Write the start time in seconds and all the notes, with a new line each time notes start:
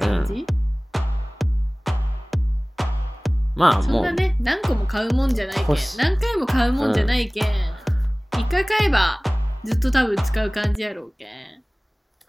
0.02 kick, clap
0.49 kick
0.95 kick, clap
1.41 kick
1.87 kick, clap
2.33 kick
2.79 kick, clap
3.26 kick
3.72 kick, clap
4.18 kick
4.64 kick, clap
5.10 kick
5.56 kick, clap
6.02 kick
6.49 kick, clap
6.95 kick
7.41 kick, clap
7.87 kick
8.33 kick, clap
8.79 kick
9.25 kick, clap
9.72 kick
10.18 kick, clap
10.64 kick